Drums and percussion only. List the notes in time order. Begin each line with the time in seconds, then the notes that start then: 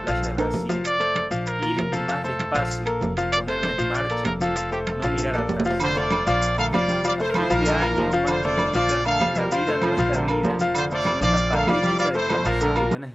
0.07 high timbale, maracas
0.23 high conga, maracas
0.38 high conga, high timbale, claves, maracas
0.54 high conga, low timbale, maracas
0.69 high conga, low timbale, maracas
0.84 high conga, high timbale, claves, maracas
1.00 high conga, high timbale, maracas
1.15 high conga, high timbale, low timbale, claves, maracas
1.31 high conga, maracas
1.46 high conga, high timbale, maracas
1.62 high conga, high timbale, maracas
1.77 high conga, high timbale, low timbale, claves, maracas
1.93 high conga, maracas
2.08 high conga, high timbale, maracas
2.24 high conga, maracas
2.39 high conga, high timbale, low timbale, claves, maracas
2.55 high timbale, maracas
2.71 high conga, maracas
2.86 high conga, high timbale, claves, maracas
3.01 high conga, low timbale, maracas
3.17 high timbale, maracas
3.33 high conga, high timbale, claves, maracas
3.48 high conga, high timbale, maracas
3.63 high conga, high timbale, low timbale, claves, maracas
3.79 high conga, maracas
3.94 high conga, high timbale, maracas
4.10 high conga, high timbale, maracas
4.25 high conga, high timbale, low timbale, claves, maracas
4.40 high conga, maracas
4.56 high conga, high timbale, maracas
4.72 high conga, maracas
4.87 high conga, high timbale, low timbale, claves, maracas
5.02 high timbale, maracas
5.18 high conga, high timbale, maracas
5.33 high conga, claves, maracas
5.38 low timbale
5.49 high conga, low timbale, maracas
5.60 low timbale
5.65 maracas
5.71 low timbale
5.80 high conga, low agogo, claves, maracas
5.95 high conga, maracas
6.11 high conga, low timbale, low agogo, claves, maracas
6.26 high conga, low agogo, maracas
6.42 high conga, maracas
6.57 high conga, low agogo, maracas
6.73 high conga, low timbale, low agogo, claves, maracas
6.88 high conga, maracas
7.03 high conga, low agogo, maracas
7.19 high conga, maracas
7.34 high conga, low timbale, low agogo, claves, maracas
7.50 low agogo, maracas
7.65 high conga, maracas
7.81 high conga, low agogo, claves, maracas
7.96 high conga, low timbale, maracas
8.12 maracas
8.27 high conga, low agogo, claves, maracas
8.42 high conga, maracas
8.58 high conga, low timbale, low agogo, claves, maracas
8.74 high conga, low agogo, maracas
8.89 high conga, maracas
9.04 high conga, low agogo, maracas
9.20 high conga, low timbale, low agogo, claves, maracas
9.35 high conga, maracas
9.51 low agogo, maracas
9.66 high conga, maracas
9.82 high conga, low timbale, low agogo, claves, maracas
9.98 low agogo, maracas
10.13 high conga, maracas
10.28 high conga, low agogo, claves, maracas
10.43 high conga, low timbale, maracas
10.59 high conga, maracas
10.74 high conga, low agogo, claves, maracas
10.90 high conga, maracas
11.05 high conga, low timbale, low agogo, claves, maracas
11.21 high conga, low agogo, maracas
11.37 high conga, maracas
11.52 high conga, low agogo, maracas
11.67 high conga, low timbale, low agogo, claves, maracas
11.83 high conga, maracas
11.99 low agogo, maracas
12.14 high conga, maracas
12.29 high conga, low timbale, low agogo, claves, maracas
12.45 low agogo, maracas
12.61 high conga, maracas
12.76 high conga, low agogo, claves, maracas
12.91 high conga, low timbale, maracas